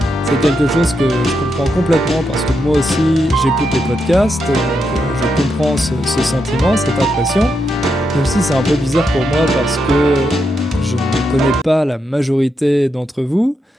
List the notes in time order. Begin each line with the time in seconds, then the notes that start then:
0.01 G1 G2 D3 A#3 D4 F4 G4, kick, snare, ride
0.26 G2 D3 G3 A#3 D4 F4 A4, snare, ride
0.42 A#1 G2 E3 F5, snare, ride
0.67 G2 E3 G3 A#3 D4 F4 A4, snare, ride
0.83 A#1 G2 D3, kick, ride
0.99 D5
1.10 G2 D3 A#3 D4 F4 G4 C5, snare, ride
1.24 F1 G2 E3 G4, snare, ride
1.52 G2 E3, snare, ride
1.65 G1 G2 D3 A#3 D4 F4 G4, kick, ride
1.91 G2 D3 G3 A#3 D4 F4 A4, snare, ride
2.07 A#1 G2 E3, snare, ride
2.33 G2 E3 G3 A#3 D4 F4 A4, snare, ride
2.48 A#1 G2 D3, kick, snare, ride
2.74 G2 D3 A#3 D4 F4 G4, kick, snare, ride
2.89 F1 G2 E3, snare, ride
3.16 G2 E3, snare, ride
3.30 C2 C3 G3 A#3 C4 D#4 G4 C6, kick, ride
3.47 A#5
3.57 C3 G3 G5, snare, ride
3.71 D#2 C3 A3, snare, ride
3.98 C3 A3, snare, ride
4.13 D#2 C3 G3, kick, ride
4.39 C3 G3 A#3 C4 G4 F5, snare, ride
4.53 A#1 C3 G3 A3 C4 D4 D#4 A#4 C5, snare, ride
4.69 C5
4.81 C3 A3, snare, ride
4.95 C2 C3 G3 A#3 C4 D#4 G4, kick, ride
5.21 C3 G3 C4 D4 D#4 A#4, snare, ride
5.25 G3
5.35 D#2 C3 A3, snare, ride
5.63 C3 A3, snare, ride
5.77 D#2 C3 G3, kick, snare, ride
6.03 C3 G3 A#3 C4 D#4 G4, snare, ride
6.18 A#1 C3 A3, snare, ride
6.45 C3 A3 A#4, snare, ride
6.59 G1 G2 D3 A#3 D4 F4 G4 C5, kick, ride
6.73 D5
6.86 G2 D3 F5, snare, ride
7.00 A#1 G2 E3 A#5, snare, ride
7.14 G5
7.27 G2 E3 D5, snare, ride
7.41 A#1 G2 D3, kick, snare, ride
7.68 G2 D3 A#3 D4 F4 G4, snare, ride
7.83 F1 G2 E3 G3 A#3 D4 F4 A4, snare, ride
8.10 G2 E3, snare, ride
8.24 G1 G2 D3 A#3 D4 F4 G4, kick, ride
8.52 G2 D3, snare, ride
8.65 A#1 G2 E3, snare, ride
8.92 G2 E3 D5 F5, snare, ride
9.07 A#1 G2 D3 D5 F5, kick, ride
9.21 D5 F5
9.33 G2 D3 A#3 D4 F4 A4 A#4 D5, kick, snare, ride
9.47 C2 G2 E3 G3 A#3 D4 F4 A4 A#4 D5, snare, ride
9.63 A#4 D5
9.74 G2 E3 G4 C5, snare, ride
9.88 D2 D3 F#3 A3 C4 D4 F4 F#4 A4 C5, kick, ride
10.04 A4 C5
10.15 D3 A3 A4, snare, ride
10.30 F#2 D3 B3, snare, ride
10.57 D3 B3, snare, ride
10.71 F#2 D3 A3, kick, ride
10.97 D3 A3 C4 D4 F4 F#4, snare, ride
11.12 C2 D3 B3, snare, ride
11.38 D3 G3 B3 C4 D4 D#4 F4 C5, snare, ride
11.53 C2 C3 G3 C4 D#4 G4 A#4, kick, snare, ride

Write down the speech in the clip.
c'est quelque chose que je comprends complètement parce que moi aussi j'écoute des podcasts, donc euh, je comprends ce, sentiment, cette impression, même si c'est un peu bizarre pour moi parce que je ne connais pas la majorité d'entre vous,